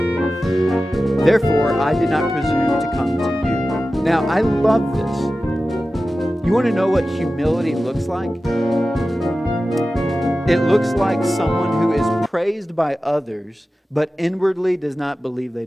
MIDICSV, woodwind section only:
0, 0, Header, 1, 2, 480
1, 0, Start_track
1, 0, Key_signature, -5, "minor"
1, 0, Tempo, 501672
1, 405, Time_signature, 2, 2, 24, 8
1, 11728, End_track
2, 0, Start_track
2, 0, Title_t, "Woodwind section"
2, 0, Program_c, 0, 71
2, 0, Note_on_c, 0, 65, 78
2, 403, Note_off_c, 0, 65, 0
2, 406, Note_on_c, 0, 66, 68
2, 851, Note_off_c, 0, 66, 0
2, 889, Note_on_c, 0, 70, 76
2, 1366, Note_off_c, 0, 70, 0
2, 1366, Note_on_c, 0, 69, 78
2, 1810, Note_off_c, 0, 69, 0
2, 1839, Note_on_c, 0, 65, 66
2, 2286, Note_off_c, 0, 65, 0
2, 2310, Note_on_c, 0, 63, 65
2, 2762, Note_off_c, 0, 63, 0
2, 2796, Note_on_c, 0, 61, 59
2, 3245, Note_off_c, 0, 61, 0
2, 3278, Note_on_c, 0, 60, 63
2, 3726, Note_off_c, 0, 60, 0
2, 3755, Note_on_c, 0, 63, 58
2, 4204, Note_off_c, 0, 63, 0
2, 4226, Note_on_c, 0, 61, 60
2, 4678, Note_off_c, 0, 61, 0
2, 4716, Note_on_c, 0, 65, 58
2, 5164, Note_off_c, 0, 65, 0
2, 5192, Note_on_c, 0, 63, 56
2, 5642, Note_off_c, 0, 63, 0
2, 5673, Note_on_c, 0, 60, 47
2, 6012, Note_off_c, 0, 60, 0
2, 6157, Note_on_c, 0, 61, 54
2, 7800, Note_off_c, 0, 61, 0
2, 8081, Note_on_c, 0, 61, 54
2, 8082, Note_on_c, 0, 77, 59
2, 9962, Note_off_c, 0, 61, 0
2, 9963, Note_off_c, 0, 77, 0
2, 10009, Note_on_c, 0, 65, 64
2, 10009, Note_on_c, 0, 77, 61
2, 11728, Note_off_c, 0, 65, 0
2, 11728, Note_off_c, 0, 77, 0
2, 11728, End_track
0, 0, End_of_file